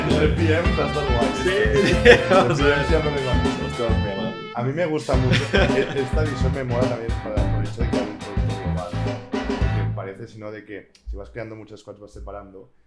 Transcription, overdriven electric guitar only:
0.09 muted overdriven electric guitar stroke medium
0.36 0.53 C4 medium
0.36 0.52 F4 medium
0.36 0.52 A4 medium
0.36 0.51 E5 medium
0.52 muted overdriven electric guitar stroke soft
0.64 0.86 C4 medium
0.64 0.80 F4 medium
0.64 0.80 A4 loud
0.64 0.79 E5 loud
0.80 muted overdriven electric guitar stroke soft
0.92 muted overdriven electric guitar stroke soft
1.07 1.22 C4 medium
1.07 1.22 F4 medium
1.07 1.21 A4 medium
1.07 1.21 E5 medium
1.36 muted overdriven electric guitar stroke soft
1.48 1.68 C4 medium
1.48 1.64 F4 medium
1.48 1.63 A4 loud
1.48 1.62 E5 loud
1.64 muted overdriven electric guitar stroke medium
1.75 1.96 C4 medium
1.75 1.96 F4 medium
1.75 1.97 A4 loud
1.75 1.97 E5 loud
2.04 muted overdriven electric guitar stroke soft
2.19 2.31 C4 medium
2.19 2.31 F4 medium
2.19 2.32 A4 medium
2.19 2.32 E5 medium
2.32 muted overdriven electric guitar stroke soft
2.60 2.77 C4 medium
2.60 2.76 F4 medium
2.60 2.76 A4 medium
2.60 2.75 E5 medium
2.76 muted overdriven electric guitar stroke soft
2.88 3.08 C4 medium
2.88 3.04 F4 medium
2.88 3.03 A4 medium
2.88 3.03 E5 loud
3.04 muted overdriven electric guitar stroke soft
3.16 muted overdriven electric guitar stroke soft
3.32 3.46 C4 medium
3.32 3.46 F4 medium
3.32 3.46 A4 medium
3.32 3.45 E5 medium
3.60 muted overdriven electric guitar stroke soft
3.72 3.92 C4 medium
3.72 3.88 F4 medium
3.72 3.87 A4 medium
3.72 3.87 E5 loud
3.88 muted overdriven electric guitar stroke medium
5.13 5.32 C4 medium
5.13 5.29 G4 medium
5.13 5.28 B4 medium
5.13 5.27 E5 medium
5.28 muted overdriven electric guitar stroke soft
5.40 muted overdriven electric guitar stroke soft
5.56 5.70 C4 soft
5.56 5.70 G4 medium
5.56 5.69 B4 medium
5.56 5.69 E5 medium
5.84 muted overdriven electric guitar stroke soft
5.96 6.16 C4 medium
5.96 6.13 G4 medium
5.96 6.12 B4 medium
5.96 6.11 E5 medium
6.13 muted overdriven electric guitar stroke medium
6.25 6.46 C4 medium
6.25 6.46 G4 medium
6.25 6.47 B4 medium
6.25 6.47 E5 medium
6.53 muted overdriven electric guitar stroke soft
6.69 6.80 C4 medium
6.69 6.81 G4 medium
6.69 6.81 B4 medium
6.69 6.81 E5 medium
6.81 muted overdriven electric guitar stroke soft
7.09 7.25 C4 medium
7.09 7.25 G4 medium
7.09 7.24 B4 medium
7.09 7.24 E5 medium
7.25 muted overdriven electric guitar stroke medium
7.37 7.57 C4 medium
7.37 7.53 G4 medium
7.37 7.52 B4 medium
7.37 7.52 E5 medium
7.53 muted overdriven electric guitar stroke soft
7.65 muted overdriven electric guitar stroke soft
7.80 7.94 C4 soft
7.80 7.94 G4 medium
7.80 7.94 B4 medium
7.80 7.93 E5 medium
8.08 muted overdriven electric guitar stroke medium
8.20 8.40 C4 medium
8.20 8.36 G4 medium
8.20 8.36 B4 medium
8.20 8.35 E5 loud
8.36 muted overdriven electric guitar stroke medium
8.48 8.68 C4 medium
8.48 8.69 G4 loud
8.48 8.69 B4 loud
8.48 8.69 E5 loud
8.76 muted overdriven electric guitar stroke soft
8.92 9.03 C4 soft
8.92 9.03 G4 soft
8.92 9.04 B4 medium
8.92 9.05 E5 medium
9.04 muted overdriven electric guitar stroke medium
9.32 9.49 C4 medium
9.32 9.48 G4 medium
9.32 9.47 B4 medium
9.32 9.47 E5 medium
9.48 muted overdriven electric guitar stroke soft
9.60 9.79 C4 medium
9.60 9.79 G4 medium
9.60 9.80 B4 medium
9.60 9.80 E5 medium

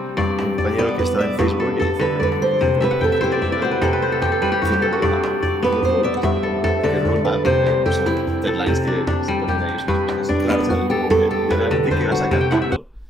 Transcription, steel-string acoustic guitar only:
0.79 0.98 D5 loud
0.99 1.20 B4 medium
1.21 1.39 D5 loud
1.39 1.81 B4 medium
1.82 2.01 A4 medium
2.01 2.19 B4 medium
2.23 2.28 B4 medium
2.42 2.83 C5 loud
2.84 3.03 B4 medium
3.04 3.23 A4 medium
3.24 3.64 G4 medium
3.65 3.84 F#4 medium
3.84 4.25 G4 medium
5.64 5.84 B4 medium
5.85 6.04 C5 medium
6.04 6.16 D5 medium
6.17 6.24 F#5 medium
6.24 6.81 E5 medium
6.84 7.24 D5 medium
7.25 7.45 B4 medium
7.45 7.85 C5 medium
7.86 8.07 A4 medium
8.07 8.49 G4 medium
10.29 10.67 D4 medium
10.70 10.88 F#4 medium
10.90 11.10 G4 medium
11.11 11.29 A4 loud
11.31 11.49 G4 medium
11.92 12.11 B4 medium
12.12 12.32 F#4 medium
12.33 12.51 G4 medium
12.52 12.57 E4 medium
12.72 12.76 F#4 medium

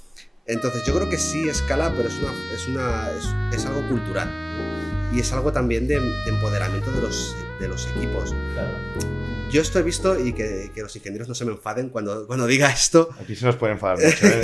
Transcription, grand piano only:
0.86 1.36 D#3 medium
0.86 1.36 F#3 medium
0.86 1.37 A#3 medium
0.86 1.37 C#4 medium
0.86 1.37 F#4 medium
1.88 2.37 D#3 medium
1.88 2.38 F#3 medium
1.88 2.38 A#3 medium
1.88 2.38 C#4 medium
1.88 2.39 F#4 medium
3.56 3.81 E3 medium
3.56 3.82 A3 medium
3.56 3.82 C#4 medium
3.56 3.82 D#4 medium
3.56 3.82 G4 medium
4.57 4.83 E3 medium
4.57 4.83 A3 medium
4.57 4.83 C#4 medium
4.57 4.83 D#4 medium
4.57 4.84 G4 medium
6.94 7.19 F#3 medium
6.94 7.19 G#3 medium
6.94 7.19 B3 medium
6.94 7.20 D#4 medium
6.94 7.20 G#4 medium
7.95 8.90 F#3 medium
7.95 8.90 G#3 medium
7.95 8.91 B3 medium
7.95 8.91 D#4 medium
7.95 8.91 G#4 medium
8.95 9.45 F3 medium
8.95 9.45 G#3 medium
8.95 9.46 B3 medium
8.95 9.46 D#4 medium
8.95 9.46 G#4 medium
9.97 10.22 E3 medium
9.97 10.23 A#3 medium
9.97 10.23 B3 medium
9.97 10.23 D4 medium
9.97 10.23 G#4 medium
10.30 10.72 E3 medium
10.30 10.72 A#3 medium
10.30 10.73 B3 medium
10.30 10.73 D4 medium
10.30 10.73 G#4 medium

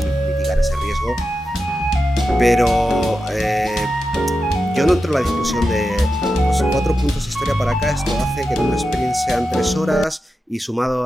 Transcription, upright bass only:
0.06 1.14 C#2 medium
1.18 1.54 D#2 medium
1.54 1.67 F2 medium
1.67 1.79 D#2 soft
1.80 1.91 C#2 medium
1.93 2.28 C#2 medium
2.29 2.65 A#1 medium
2.66 3.02 F#1 medium
3.02 3.38 G#1 medium
3.39 3.62 A#1 medium
3.64 muted upright bass stroke soft
3.76 4.12 C#2 medium
4.13 4.49 D#2 medium
4.50 4.86 F#2 medium
4.87 5.23 F2 medium
5.24 5.60 D#2 medium
5.62 5.97 F#2 medium
5.98 6.20 D2 medium
6.22 muted upright bass stroke soft
6.34 6.70 C#2 medium
6.72 7.07 B1 medium
7.09 7.44 A1 medium
7.46 7.81 G#1 medium
7.82 8.18 F#1 medium
8.19 8.55 C#2 medium
8.56 8.78 B1 medium
8.80 muted upright bass stroke soft
8.93 9.28 D2 medium
9.29 9.65 E2 medium
9.66 10.02 F#2 medium

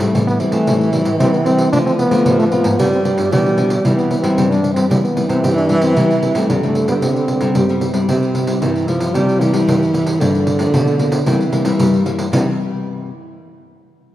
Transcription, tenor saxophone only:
0.00 0.11 C3 medium
0.14 1.74 E3 loud
1.72 2.79 F3 loud
2.79 3.28 G3 loud
3.33 3.87 G3 loud
3.86 4.64 E3 loud
4.92 6.52 E3 loud
6.51 7.58 D3 loud
7.56 8.08 C3 medium
8.08 8.63 C3 medium
8.61 8.89 E3 medium
8.87 9.16 F3 loud
9.15 9.41 G3 loud
9.39 10.21 E3 loud
10.20 11.26 D3 loud
11.26 12.17 E3 medium
12.34 12.58 E3 medium

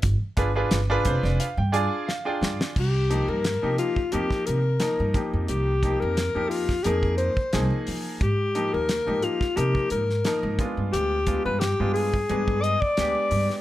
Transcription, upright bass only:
0.04 0.19 G1 loud
0.22 muted upright bass stroke soft
0.38 0.66 G1 medium
0.72 1.00 G1 medium
1.06 1.21 F1 medium
1.23 1.37 F1 medium
1.57 1.86 G2 medium
2.41 2.57 G2 medium
2.76 3.20 C2 medium
3.28 3.57 G2 medium
3.63 3.76 C3 medium
3.97 muted upright bass stroke soft
4.14 4.28 F2 medium
4.31 muted upright bass stroke soft
4.48 4.75 C3 medium
5.00 5.12 G2 medium
5.33 5.46 F2 medium
5.49 5.92 C2 medium
6.02 6.30 F2 medium
6.35 6.77 F2 medium
6.85 7.29 F2 medium
7.37 muted upright bass stroke soft
7.53 7.68 C2 medium
7.88 8.03 F3 medium
8.21 8.64 G#2 medium
8.74 9.02 D#2 medium
9.07 9.21 G#2 medium
9.41 muted upright bass stroke soft
9.57 9.72 C3 medium
9.75 muted upright bass stroke soft
9.91 10.19 G#2 medium
10.43 10.56 G#2 medium
10.59 muted upright bass stroke soft
10.77 10.91 G2 medium
10.93 11.37 D2 medium
11.45 11.74 G2 medium
11.80 12.21 G2 medium
12.30 12.74 G2 medium
12.82 muted upright bass stroke soft
12.98 13.13 D2 medium
13.31 13.47 G2 medium

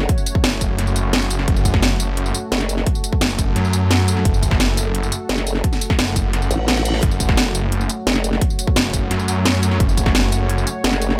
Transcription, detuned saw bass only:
0.44 0.77 F#1 medium
0.78 1.29 F#1 medium
1.30 1.46 F#1 loud
1.48 2.33 F#1 loud
3.21 3.54 F#1 medium
3.56 4.24 F#2 loud
4.25 5.11 F#1 medium
5.99 6.32 F#1 loud
6.33 6.49 F#1 loud
7.03 7.88 F#1 loud
8.76 9.09 F#1 loud
9.11 9.79 F#2 loud
9.80 10.65 F#1 medium

